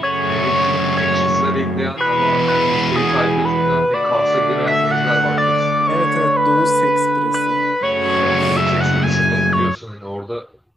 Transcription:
X:1
M:4/4
L:1/8
Q:1/4=123
K:F#m
V:1 name="Analog synth lead"
c4 c3 z | B2 B2 G2 B2 | d3 e f2 d2 | c2 B4 B2 |
c3 e f g2 c |]
V:2 name="Overdriven electric guitar" clef=bass
[F,,C,F,A,CF]8 | [E,,B,,E,G,B,G]8 | [D,A,DF]8- | [D,A,DF]8 |
[F,,C,F,A,CF]8 |]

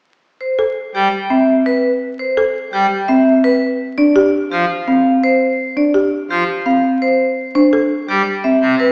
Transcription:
X:1
M:5/4
L:1/8
Q:1/4=168
K:C
V:1 name="Vibraphone"
z2 c z2 G z e z B | z2 c z2 G z e z B | z2 d z2 G z f z c | z2 d z2 G z f z c |
z2 c z2 G z e z B |]
V:2 name="Marimba"
z3 A z3 C z2 | z3 A z3 C z2 | z2 D G z3 C z2 | z2 D G z3 C z2 |
z2 D A z3 C z2 |]
V:3 name="Pipe organ" clef=bass
z4 z G, z4 | z4 z G, z4 | z4 z F, z4 | z4 z F, z4 |
z4 z G, z2 C, z |]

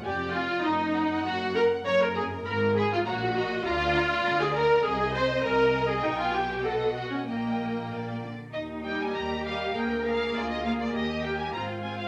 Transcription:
X:1
M:2/4
L:1/16
Q:1/4=100
K:Ebm
V:1 name="Violin section"
a2 a2 b2 b2 | b2 b2 b2 b2 | c'2 c'2 b2 b2 | [K:Eb] b2 b2 b2 b2 |
a2 a2 a2 a2 | a4 ^d4 | e4 d2 z2 | e2 g a b2 f2 |
g2 f2 d e f d | e2 g a b2 a f |]
V:2 name="Violin section"
=d4 e2 g2- | g4 B4- | B4 d2 e2 | [K:Eb] f2 d6 |
e8 | g4 ^f4 | g6 z2 | z2 [Be]4 [Be]2 |
B2 B4 B2 | z2 [Be]2 [Af]2 [Af]2 |]
V:3 name="Viola section"
=G2 F2 E4 | G2 B2 d B A2 | B2 A F G4 | [K:Eb] F4- F A B2 |
A2 c2 B3 A | E F G2 =A2 ^F _D | B,6 z2 | z2 [G,G]4 [G,G]2 |
[B,A]2 [B,A]4 [B,A]2 | z2 [B,G]2 [CF]2 [CF]2 |]
V:4 name="Cello section" clef=bass
F,,4 G,,4 | G,,4 G,,4 | A,,4 B,,4 | [K:Eb] D,4 D,4 |
C,4 C,4 | _C,8 | B,,4 B,,2 D,2 | E4 G4 |
B4 F4 | G4 F4 |]
V:5 name="Double bass section" clef=bass
F,,,4 G,,,4 | G,,,4 G,,,4 | A,,,4 B,,,4 | [K:Eb] D,,4 D,,4 |
C,,4 C,,4 | _C,,8 | B,,,6 z2 | E,,4 E,,4 |
D,,4 D,,4 | E,,4 A,,,4 |]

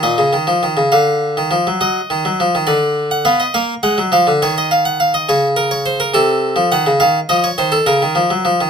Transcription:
X:1
M:6/8
L:1/16
Q:3/8=69
K:Ebm
V:1 name="Harpsichord"
e6 f6 | e6 =d3 g f e | f2 g2 f2 d e f g f e | d2 B d =c B =A4 g2 |
f2 e d =c =A B6 |]
V:2 name="Harpsichord" clef=bass
B,, D, E, F, E, D, =D,3 E, F, G, | G,2 E, G, F, E, =D,4 =B,2 | B,2 A, G, F, =D, E,6 | D,6 =C,3 F, E, D, |
E,2 F,2 E,2 D, E, F, G, F, E, |]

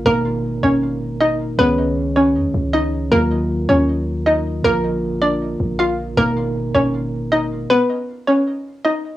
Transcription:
X:1
M:4/4
L:1/16
Q:1/4=157
K:Abdor
V:1 name="Synth pluck"
[B,B]6 [Dd]6 [Ee]4 | [Cc]6 [Dd]6 [Ee]4 | [B,B]6 [Dd]6 [Ee]4 | [B,B]6 [=D=d]6 [Ff]4 |
[B,B]6 [Dd]6 [Ee]4 | [Cc]6 [Dd]6 [Ee]4 |]
V:2 name="Tine electric piano"
[C,A,B,EB]16 | [E,A,DAd]16 | [E,G,B,FB]16 | [=D,F,B,FB]16 |
[C,A,B,EB]16 | z16 |]
V:3 name="808-style bass" clef=bass
A,,,6 A,,,8- A,,,2 | D,,8 F,, D,, D,,6 | E,,6 E,,8- E,,2 | B,,,8- B,,,2 B,,,6 |
A,,,6 A,,,8- A,,,2 | z16 |]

